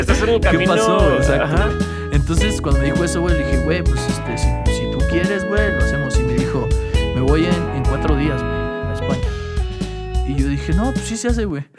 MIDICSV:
0, 0, Header, 1, 8, 480
1, 0, Start_track
1, 0, Key_signature, 4, "major"
1, 0, Tempo, 571429
1, 80, Time_signature, 4, 2, 24, 8
1, 9664, End_track
2, 0, Start_track
2, 0, Title_t, "Alto saxophone"
2, 0, Program_c, 0, 65
2, 87, Note_on_c, 0, 71, 94
2, 213, Note_off_c, 0, 71, 0
2, 369, Note_on_c, 0, 73, 111
2, 812, Note_off_c, 0, 73, 0
2, 852, Note_on_c, 0, 73, 117
2, 1293, Note_off_c, 0, 73, 0
2, 1342, Note_on_c, 0, 68, 101
2, 1973, Note_off_c, 0, 68, 0
2, 2022, Note_on_c, 0, 71, 98
2, 2144, Note_off_c, 0, 71, 0
2, 2305, Note_on_c, 0, 73, 106
2, 2740, Note_off_c, 0, 73, 0
2, 2775, Note_on_c, 0, 73, 103
2, 3214, Note_off_c, 0, 73, 0
2, 3255, Note_on_c, 0, 68, 83
2, 3705, Note_off_c, 0, 68, 0
2, 3926, Note_on_c, 0, 71, 103
2, 4206, Note_on_c, 0, 73, 115
2, 4219, Note_off_c, 0, 71, 0
2, 4682, Note_off_c, 0, 73, 0
2, 4688, Note_on_c, 0, 73, 127
2, 5129, Note_off_c, 0, 73, 0
2, 5166, Note_on_c, 0, 69, 111
2, 5804, Note_off_c, 0, 69, 0
2, 5841, Note_on_c, 0, 71, 101
2, 6102, Note_off_c, 0, 71, 0
2, 6127, Note_on_c, 0, 68, 90
2, 6569, Note_off_c, 0, 68, 0
2, 6613, Note_on_c, 0, 68, 96
2, 7533, Note_off_c, 0, 68, 0
2, 7573, Note_on_c, 0, 71, 97
2, 7782, Note_on_c, 0, 68, 98
2, 7794, Note_off_c, 0, 71, 0
2, 8063, Note_on_c, 0, 66, 93
2, 8076, Note_off_c, 0, 68, 0
2, 8684, Note_on_c, 0, 69, 54
2, 8697, Note_off_c, 0, 66, 0
2, 8750, Note_on_c, 0, 68, 97
2, 8762, Note_off_c, 0, 69, 0
2, 9501, Note_off_c, 0, 68, 0
2, 9664, End_track
3, 0, Start_track
3, 0, Title_t, "Clean electric guitar"
3, 0, Program_c, 1, 27
3, 3336, Note_on_c, 1, 68, 82
3, 3341, Note_on_c, 1, 64, 66
3, 3426, Note_off_c, 1, 64, 0
3, 3429, Note_off_c, 1, 68, 0
3, 3436, Note_on_c, 1, 64, 93
3, 3440, Note_on_c, 1, 61, 78
3, 3570, Note_off_c, 1, 64, 0
3, 3572, Note_off_c, 1, 61, 0
3, 3576, Note_on_c, 1, 62, 84
3, 3581, Note_on_c, 1, 59, 67
3, 3897, Note_off_c, 1, 62, 0
3, 3899, Note_off_c, 1, 59, 0
3, 6304, Note_on_c, 1, 64, 75
3, 6310, Note_on_c, 1, 61, 64
3, 6443, Note_off_c, 1, 64, 0
3, 6446, Note_off_c, 1, 61, 0
3, 6446, Note_on_c, 1, 66, 83
3, 6451, Note_on_c, 1, 63, 64
3, 6581, Note_off_c, 1, 66, 0
3, 6584, Note_on_c, 1, 68, 80
3, 6588, Note_off_c, 1, 63, 0
3, 6591, Note_on_c, 1, 64, 75
3, 6672, Note_off_c, 1, 68, 0
3, 6678, Note_off_c, 1, 64, 0
3, 6682, Note_on_c, 1, 68, 89
3, 6688, Note_on_c, 1, 64, 78
3, 6776, Note_off_c, 1, 68, 0
3, 6780, Note_on_c, 1, 66, 83
3, 6781, Note_off_c, 1, 64, 0
3, 6784, Note_on_c, 1, 63, 64
3, 6920, Note_off_c, 1, 66, 0
3, 6923, Note_on_c, 1, 64, 71
3, 6924, Note_off_c, 1, 63, 0
3, 6930, Note_on_c, 1, 61, 57
3, 7617, Note_off_c, 1, 64, 0
3, 7620, Note_off_c, 1, 61, 0
3, 9664, End_track
4, 0, Start_track
4, 0, Title_t, "Reed electric piano"
4, 0, Program_c, 2, 4
4, 64, Note_on_c, 2, 59, 74
4, 69, Note_on_c, 2, 62, 64
4, 73, Note_on_c, 2, 64, 69
4, 76, Note_on_c, 2, 68, 81
4, 368, Note_off_c, 2, 59, 0
4, 370, Note_off_c, 2, 62, 0
4, 372, Note_off_c, 2, 64, 0
4, 374, Note_off_c, 2, 68, 0
4, 449, Note_on_c, 2, 59, 72
4, 454, Note_on_c, 2, 62, 69
4, 456, Note_on_c, 2, 64, 66
4, 463, Note_on_c, 2, 68, 90
4, 813, Note_off_c, 2, 59, 0
4, 815, Note_off_c, 2, 62, 0
4, 816, Note_off_c, 2, 64, 0
4, 819, Note_off_c, 2, 68, 0
4, 929, Note_on_c, 2, 59, 69
4, 935, Note_on_c, 2, 62, 70
4, 937, Note_on_c, 2, 64, 70
4, 939, Note_on_c, 2, 67, 63
4, 984, Note_off_c, 2, 67, 0
4, 994, Note_on_c, 2, 68, 81
4, 1605, Note_off_c, 2, 59, 0
4, 1608, Note_off_c, 2, 62, 0
4, 1609, Note_off_c, 2, 64, 0
4, 1637, Note_off_c, 2, 68, 0
4, 1989, Note_on_c, 2, 59, 72
4, 1991, Note_on_c, 2, 62, 68
4, 1995, Note_on_c, 2, 64, 67
4, 1997, Note_on_c, 2, 68, 81
4, 2289, Note_off_c, 2, 59, 0
4, 2290, Note_off_c, 2, 62, 0
4, 2292, Note_off_c, 2, 64, 0
4, 2292, Note_off_c, 2, 68, 0
4, 2374, Note_on_c, 2, 59, 83
4, 2376, Note_on_c, 2, 62, 75
4, 2378, Note_on_c, 2, 64, 78
4, 2382, Note_on_c, 2, 68, 86
4, 2733, Note_off_c, 2, 59, 0
4, 2735, Note_off_c, 2, 62, 0
4, 2736, Note_off_c, 2, 64, 0
4, 2737, Note_off_c, 2, 68, 0
4, 2850, Note_on_c, 2, 59, 68
4, 2853, Note_on_c, 2, 62, 64
4, 2856, Note_on_c, 2, 64, 68
4, 2857, Note_on_c, 2, 68, 85
4, 3525, Note_off_c, 2, 59, 0
4, 3526, Note_off_c, 2, 62, 0
4, 3527, Note_off_c, 2, 64, 0
4, 3528, Note_off_c, 2, 68, 0
4, 3907, Note_on_c, 2, 57, 71
4, 3912, Note_on_c, 2, 61, 67
4, 3916, Note_on_c, 2, 64, 75
4, 3921, Note_on_c, 2, 69, 78
4, 4207, Note_off_c, 2, 57, 0
4, 4209, Note_off_c, 2, 61, 0
4, 4211, Note_off_c, 2, 64, 0
4, 4214, Note_off_c, 2, 69, 0
4, 4294, Note_on_c, 2, 57, 81
4, 4297, Note_on_c, 2, 61, 72
4, 4299, Note_on_c, 2, 64, 73
4, 4303, Note_on_c, 2, 69, 89
4, 4653, Note_off_c, 2, 57, 0
4, 4654, Note_off_c, 2, 61, 0
4, 4655, Note_off_c, 2, 64, 0
4, 4657, Note_off_c, 2, 69, 0
4, 4769, Note_on_c, 2, 57, 81
4, 4771, Note_on_c, 2, 61, 69
4, 4773, Note_on_c, 2, 64, 68
4, 4775, Note_on_c, 2, 68, 67
4, 4819, Note_off_c, 2, 68, 0
4, 4830, Note_on_c, 2, 69, 84
4, 5443, Note_off_c, 2, 57, 0
4, 5444, Note_off_c, 2, 61, 0
4, 5445, Note_off_c, 2, 64, 0
4, 5474, Note_off_c, 2, 69, 0
4, 5826, Note_on_c, 2, 56, 74
4, 5828, Note_on_c, 2, 59, 69
4, 5831, Note_on_c, 2, 64, 68
4, 5834, Note_on_c, 2, 68, 85
4, 6126, Note_off_c, 2, 56, 0
4, 6127, Note_off_c, 2, 59, 0
4, 6128, Note_off_c, 2, 64, 0
4, 6130, Note_off_c, 2, 68, 0
4, 6208, Note_on_c, 2, 56, 76
4, 6209, Note_on_c, 2, 59, 72
4, 6212, Note_on_c, 2, 64, 76
4, 6216, Note_on_c, 2, 67, 69
4, 6260, Note_off_c, 2, 67, 0
4, 6271, Note_on_c, 2, 68, 89
4, 6570, Note_off_c, 2, 56, 0
4, 6570, Note_off_c, 2, 59, 0
4, 6572, Note_off_c, 2, 64, 0
4, 6601, Note_off_c, 2, 68, 0
4, 6688, Note_on_c, 2, 56, 74
4, 6693, Note_on_c, 2, 59, 63
4, 6696, Note_on_c, 2, 64, 67
4, 6698, Note_on_c, 2, 68, 81
4, 7364, Note_off_c, 2, 56, 0
4, 7367, Note_off_c, 2, 59, 0
4, 7368, Note_off_c, 2, 64, 0
4, 7369, Note_off_c, 2, 68, 0
4, 9664, End_track
5, 0, Start_track
5, 0, Title_t, "Tonewheel organ"
5, 0, Program_c, 3, 16
5, 70, Note_on_c, 3, 62, 62
5, 73, Note_on_c, 3, 52, 67
5, 73, Note_on_c, 3, 68, 70
5, 3875, Note_off_c, 3, 62, 0
5, 3877, Note_off_c, 3, 68, 0
5, 3910, Note_on_c, 3, 61, 60
5, 3914, Note_on_c, 3, 69, 74
5, 5812, Note_off_c, 3, 61, 0
5, 5814, Note_off_c, 3, 69, 0
5, 5822, Note_on_c, 3, 68, 76
5, 5824, Note_on_c, 3, 59, 59
5, 7718, Note_off_c, 3, 52, 0
5, 7730, Note_off_c, 3, 68, 0
5, 7731, Note_off_c, 3, 59, 0
5, 9664, End_track
6, 0, Start_track
6, 0, Title_t, "Fingered electric bass"
6, 0, Program_c, 4, 33
6, 77, Note_on_c, 4, 28, 94
6, 321, Note_off_c, 4, 28, 0
6, 358, Note_on_c, 4, 35, 76
6, 527, Note_off_c, 4, 35, 0
6, 838, Note_on_c, 4, 35, 102
6, 1128, Note_off_c, 4, 35, 0
6, 1319, Note_on_c, 4, 38, 88
6, 1413, Note_off_c, 4, 38, 0
6, 1413, Note_on_c, 4, 40, 99
6, 1742, Note_off_c, 4, 40, 0
6, 1797, Note_on_c, 4, 29, 99
6, 1966, Note_off_c, 4, 29, 0
6, 1992, Note_on_c, 4, 28, 102
6, 2236, Note_off_c, 4, 28, 0
6, 2281, Note_on_c, 4, 35, 93
6, 2448, Note_off_c, 4, 35, 0
6, 2484, Note_on_c, 4, 37, 90
6, 2723, Note_off_c, 4, 37, 0
6, 2764, Note_on_c, 4, 38, 101
6, 2929, Note_off_c, 4, 38, 0
6, 2956, Note_on_c, 4, 40, 113
6, 3198, Note_off_c, 4, 40, 0
6, 3242, Note_on_c, 4, 35, 99
6, 3440, Note_on_c, 4, 32, 92
6, 3453, Note_off_c, 4, 35, 0
6, 3681, Note_off_c, 4, 32, 0
6, 3723, Note_on_c, 4, 34, 104
6, 3888, Note_off_c, 4, 34, 0
6, 3915, Note_on_c, 4, 33, 113
6, 4157, Note_off_c, 4, 33, 0
6, 4200, Note_on_c, 4, 40, 100
6, 4366, Note_off_c, 4, 40, 0
6, 4684, Note_on_c, 4, 40, 92
6, 4970, Note_off_c, 4, 40, 0
6, 5161, Note_on_c, 4, 32, 91
6, 5243, Note_off_c, 4, 32, 0
6, 5254, Note_on_c, 4, 33, 99
6, 5638, Note_off_c, 4, 33, 0
6, 5638, Note_on_c, 4, 29, 100
6, 5805, Note_off_c, 4, 29, 0
6, 5832, Note_on_c, 4, 28, 113
6, 6075, Note_off_c, 4, 28, 0
6, 6115, Note_on_c, 4, 35, 88
6, 6283, Note_off_c, 4, 35, 0
6, 6306, Note_on_c, 4, 30, 87
6, 6552, Note_off_c, 4, 30, 0
6, 6595, Note_on_c, 4, 32, 94
6, 6763, Note_off_c, 4, 32, 0
6, 6931, Note_on_c, 4, 35, 96
6, 7055, Note_off_c, 4, 35, 0
6, 7073, Note_on_c, 4, 33, 89
6, 7159, Note_off_c, 4, 33, 0
6, 7174, Note_on_c, 4, 32, 92
6, 7258, Note_off_c, 4, 32, 0
6, 7416, Note_on_c, 4, 30, 92
6, 7538, Note_off_c, 4, 30, 0
6, 7557, Note_on_c, 4, 30, 101
6, 7641, Note_off_c, 4, 30, 0
6, 7754, Note_on_c, 4, 28, 90
6, 8081, Note_off_c, 4, 28, 0
6, 8143, Note_on_c, 4, 32, 77
6, 8224, Note_off_c, 4, 32, 0
6, 8240, Note_on_c, 4, 32, 76
6, 8524, Note_off_c, 4, 32, 0
6, 8524, Note_on_c, 4, 35, 85
6, 8691, Note_off_c, 4, 35, 0
6, 8721, Note_on_c, 4, 37, 99
6, 9047, Note_off_c, 4, 37, 0
6, 9106, Note_on_c, 4, 35, 83
6, 9310, Note_off_c, 4, 35, 0
6, 9487, Note_on_c, 4, 37, 84
6, 9570, Note_off_c, 4, 37, 0
6, 9585, Note_on_c, 4, 36, 84
6, 9664, Note_off_c, 4, 36, 0
6, 9664, End_track
7, 0, Start_track
7, 0, Title_t, "Muted fingered electric bass strokes"
7, 696, Note_on_c, 9, 29, 48
7, 780, Note_off_c, 9, 29, 0
7, 4540, Note_on_c, 9, 29, 54
7, 4624, Note_off_c, 9, 29, 0
7, 9664, End_track
8, 0, Start_track
8, 0, Title_t, "Drums"
8, 69, Note_on_c, 9, 42, 101
8, 74, Note_on_c, 9, 36, 112
8, 153, Note_off_c, 9, 42, 0
8, 158, Note_off_c, 9, 36, 0
8, 356, Note_on_c, 9, 42, 79
8, 359, Note_on_c, 9, 36, 98
8, 440, Note_off_c, 9, 42, 0
8, 443, Note_off_c, 9, 36, 0
8, 463, Note_on_c, 9, 38, 32
8, 547, Note_off_c, 9, 38, 0
8, 552, Note_on_c, 9, 38, 111
8, 552, Note_on_c, 9, 42, 81
8, 636, Note_off_c, 9, 38, 0
8, 636, Note_off_c, 9, 42, 0
8, 831, Note_on_c, 9, 42, 78
8, 837, Note_on_c, 9, 36, 89
8, 915, Note_off_c, 9, 42, 0
8, 921, Note_off_c, 9, 36, 0
8, 1032, Note_on_c, 9, 36, 98
8, 1037, Note_on_c, 9, 42, 86
8, 1116, Note_off_c, 9, 36, 0
8, 1121, Note_off_c, 9, 42, 0
8, 1318, Note_on_c, 9, 36, 105
8, 1319, Note_on_c, 9, 42, 76
8, 1402, Note_off_c, 9, 36, 0
8, 1403, Note_off_c, 9, 42, 0
8, 1417, Note_on_c, 9, 38, 36
8, 1501, Note_off_c, 9, 38, 0
8, 1512, Note_on_c, 9, 42, 95
8, 1516, Note_on_c, 9, 38, 116
8, 1596, Note_off_c, 9, 42, 0
8, 1600, Note_off_c, 9, 38, 0
8, 1789, Note_on_c, 9, 46, 68
8, 1798, Note_on_c, 9, 36, 100
8, 1873, Note_off_c, 9, 46, 0
8, 1882, Note_off_c, 9, 36, 0
8, 1992, Note_on_c, 9, 36, 121
8, 1992, Note_on_c, 9, 42, 101
8, 2076, Note_off_c, 9, 36, 0
8, 2076, Note_off_c, 9, 42, 0
8, 2278, Note_on_c, 9, 36, 104
8, 2278, Note_on_c, 9, 42, 78
8, 2362, Note_off_c, 9, 36, 0
8, 2362, Note_off_c, 9, 42, 0
8, 2387, Note_on_c, 9, 38, 30
8, 2471, Note_off_c, 9, 38, 0
8, 2480, Note_on_c, 9, 38, 104
8, 2481, Note_on_c, 9, 42, 84
8, 2564, Note_off_c, 9, 38, 0
8, 2565, Note_off_c, 9, 42, 0
8, 2760, Note_on_c, 9, 36, 89
8, 2761, Note_on_c, 9, 42, 77
8, 2844, Note_off_c, 9, 36, 0
8, 2845, Note_off_c, 9, 42, 0
8, 2956, Note_on_c, 9, 36, 92
8, 2963, Note_on_c, 9, 42, 87
8, 3040, Note_off_c, 9, 36, 0
8, 3047, Note_off_c, 9, 42, 0
8, 3241, Note_on_c, 9, 36, 98
8, 3243, Note_on_c, 9, 42, 81
8, 3325, Note_off_c, 9, 36, 0
8, 3327, Note_off_c, 9, 42, 0
8, 3336, Note_on_c, 9, 38, 38
8, 3420, Note_off_c, 9, 38, 0
8, 3431, Note_on_c, 9, 42, 107
8, 3435, Note_on_c, 9, 38, 118
8, 3515, Note_off_c, 9, 42, 0
8, 3519, Note_off_c, 9, 38, 0
8, 3718, Note_on_c, 9, 42, 93
8, 3720, Note_on_c, 9, 36, 105
8, 3802, Note_off_c, 9, 42, 0
8, 3804, Note_off_c, 9, 36, 0
8, 3912, Note_on_c, 9, 42, 104
8, 3914, Note_on_c, 9, 36, 107
8, 3996, Note_off_c, 9, 42, 0
8, 3998, Note_off_c, 9, 36, 0
8, 4198, Note_on_c, 9, 36, 93
8, 4199, Note_on_c, 9, 42, 80
8, 4282, Note_off_c, 9, 36, 0
8, 4283, Note_off_c, 9, 42, 0
8, 4400, Note_on_c, 9, 38, 108
8, 4400, Note_on_c, 9, 42, 84
8, 4484, Note_off_c, 9, 38, 0
8, 4484, Note_off_c, 9, 42, 0
8, 4680, Note_on_c, 9, 36, 88
8, 4682, Note_on_c, 9, 42, 75
8, 4764, Note_off_c, 9, 36, 0
8, 4766, Note_off_c, 9, 42, 0
8, 4874, Note_on_c, 9, 36, 100
8, 4880, Note_on_c, 9, 42, 91
8, 4958, Note_off_c, 9, 36, 0
8, 4964, Note_off_c, 9, 42, 0
8, 5160, Note_on_c, 9, 36, 106
8, 5165, Note_on_c, 9, 42, 73
8, 5244, Note_off_c, 9, 36, 0
8, 5249, Note_off_c, 9, 42, 0
8, 5261, Note_on_c, 9, 38, 38
8, 5345, Note_off_c, 9, 38, 0
8, 5356, Note_on_c, 9, 42, 96
8, 5360, Note_on_c, 9, 38, 120
8, 5440, Note_off_c, 9, 42, 0
8, 5444, Note_off_c, 9, 38, 0
8, 5635, Note_on_c, 9, 42, 93
8, 5637, Note_on_c, 9, 36, 99
8, 5719, Note_off_c, 9, 42, 0
8, 5721, Note_off_c, 9, 36, 0
8, 5831, Note_on_c, 9, 36, 116
8, 5834, Note_on_c, 9, 42, 108
8, 5915, Note_off_c, 9, 36, 0
8, 5918, Note_off_c, 9, 42, 0
8, 6114, Note_on_c, 9, 42, 80
8, 6115, Note_on_c, 9, 36, 100
8, 6198, Note_off_c, 9, 42, 0
8, 6199, Note_off_c, 9, 36, 0
8, 6221, Note_on_c, 9, 38, 33
8, 6305, Note_off_c, 9, 38, 0
8, 6311, Note_on_c, 9, 38, 113
8, 6312, Note_on_c, 9, 42, 79
8, 6395, Note_off_c, 9, 38, 0
8, 6396, Note_off_c, 9, 42, 0
8, 6590, Note_on_c, 9, 42, 81
8, 6594, Note_on_c, 9, 36, 86
8, 6674, Note_off_c, 9, 42, 0
8, 6678, Note_off_c, 9, 36, 0
8, 6789, Note_on_c, 9, 36, 95
8, 6873, Note_off_c, 9, 36, 0
8, 7657, Note_on_c, 9, 38, 110
8, 7741, Note_off_c, 9, 38, 0
8, 7752, Note_on_c, 9, 36, 101
8, 7752, Note_on_c, 9, 49, 90
8, 7836, Note_off_c, 9, 36, 0
8, 7836, Note_off_c, 9, 49, 0
8, 8036, Note_on_c, 9, 42, 72
8, 8039, Note_on_c, 9, 36, 92
8, 8120, Note_off_c, 9, 42, 0
8, 8123, Note_off_c, 9, 36, 0
8, 8152, Note_on_c, 9, 38, 33
8, 8236, Note_off_c, 9, 38, 0
8, 8239, Note_on_c, 9, 38, 97
8, 8240, Note_on_c, 9, 42, 76
8, 8323, Note_off_c, 9, 38, 0
8, 8324, Note_off_c, 9, 42, 0
8, 8522, Note_on_c, 9, 42, 71
8, 8523, Note_on_c, 9, 36, 80
8, 8606, Note_off_c, 9, 42, 0
8, 8607, Note_off_c, 9, 36, 0
8, 8719, Note_on_c, 9, 36, 86
8, 8725, Note_on_c, 9, 42, 83
8, 8803, Note_off_c, 9, 36, 0
8, 8809, Note_off_c, 9, 42, 0
8, 9005, Note_on_c, 9, 36, 93
8, 9009, Note_on_c, 9, 42, 71
8, 9089, Note_off_c, 9, 36, 0
8, 9093, Note_off_c, 9, 42, 0
8, 9107, Note_on_c, 9, 42, 60
8, 9191, Note_off_c, 9, 42, 0
8, 9202, Note_on_c, 9, 42, 89
8, 9206, Note_on_c, 9, 38, 113
8, 9286, Note_off_c, 9, 42, 0
8, 9290, Note_off_c, 9, 38, 0
8, 9484, Note_on_c, 9, 42, 92
8, 9486, Note_on_c, 9, 36, 88
8, 9568, Note_off_c, 9, 42, 0
8, 9570, Note_off_c, 9, 36, 0
8, 9664, End_track
0, 0, End_of_file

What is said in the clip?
estás en el camino. ¿Qué pasó? Exacto, güey. Entonces, cuando me dijo eso, güey, le dije, güey, pues este, si, si tú quieres, güey, lo hacemos. Y me dijo, me voy en, en cuatro días, güey, a España. Y yo dije, no, pues sí se hace, güey.